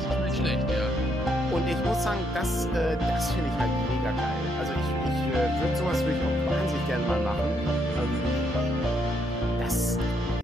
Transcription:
Already playing: C3 D#3 G3 A#3 C4 D#4 G4 C5
0.10 C2 G4 D5
0.39 C2 C4
0.68 C2 G3 A#3 D#4 G4 C5 F5
0.97 C2 D#4
1.25 C2 G3 A#3 C4 D#4 G5
1.29 G4
1.55 C2 C4
1.84 A#1 A#2 F3 A#3 D4 F4 A4 F5
2.13 A#3 D4 A4
2.42 A#1 F4 D6
2.72 A#1 A#3
3.00 A#1 F3 A#3 D4 A4 F5
3.30 A#1 D4
3.58 A#1 F3 A#3 C4 D4 A4 A5
3.88 A#1 C4
4.17 D2 D3 F3 A3 C4 F4 A4 C5 G5
4.46 A3 C4 A4
4.75 D2 F4 F6
5.04 D2 C4
5.33 D2 F3 A3 C4 D4 F5
5.37 A4
5.62 D2 D4 C5
5.91 D2 F3 A3 C4 C5
5.95 A4
6.21 D2 C4
6.49 D2 D3 F3 A#3 F4 D5
6.53 D4 A4
7.08 D2 F4 C5 D6
7.28 F6
7.37 D2 A#3 D5
7.48 G6
7.66 D2 F3 A#3 D4 A4 D5
7.96 D2 D4
8.24 D2 F3 A#3 C4 D4 A4
8.54 D2 C4 D#5
8.81 A#1 A#2 F3 A#3 F4 D5
8.86 D4 A4
9.42 A#1 F4
9.71 A#1 A#3
9.99 A#1 F3 A#3 D4
10.03 A4
10.29 A#1 D4

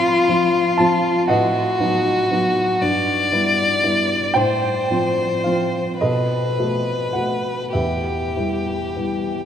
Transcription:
Already playing: A2 F3 C4 F4 F5 A5 B5 C6
0.28 F3 C4 F4
0.78 F3 C4 F4 A5
1.28 A2 F#4 B4 D#5 F#5
1.79 F#3 B3 D#4
2.31 F#3 B3 D#4
2.81 G2 D5
3.32 G3 B3 E4
3.83 G3 B3 E4
4.34 A2 C5 G5
4.91 F3 C4 F4
5.44 F3 C4 F4 F5
6.00 B2 A4 B4 D#5
6.59 A3 B3 F#4
7.13 A3 B3 F#4 F#5
7.73 E2 G4 B4 E5
8.36 G3 B3 E4
8.96 G3 B3 E4

